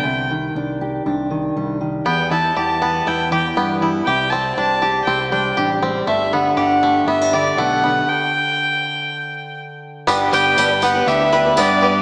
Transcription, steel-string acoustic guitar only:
\new Staff \with { instrumentName = "Steel-string acoustic guitar" } { \clef bass \time 4/4 \key g \major \tempo 4 = 120 << { r4 d'8 g'8 d'4 g4~ | g4 b8 g'8 b4 g4~ | g8 r8 g'8 g'8 g'4 d'4 | r4 d'8 g'8 b16 d'8. b4 |
r1 | r1 | } \\ { <c d>8 ees2 ees4 ees8 | e,8 e2 e4 e8 | c8 g2 g4 g8 | g,8 d2 d4 d8~ |
d1 | r1 | } >> }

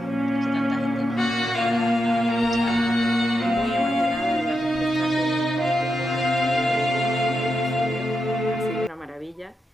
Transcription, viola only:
\new Staff \with { instrumentName = "Viola" } { \time 12/8 \key bes \minor \tempo 4. = 54 des'4. bes2. c'8 des'8 ees'8~ | ees'4. c'4. a4. a4. | }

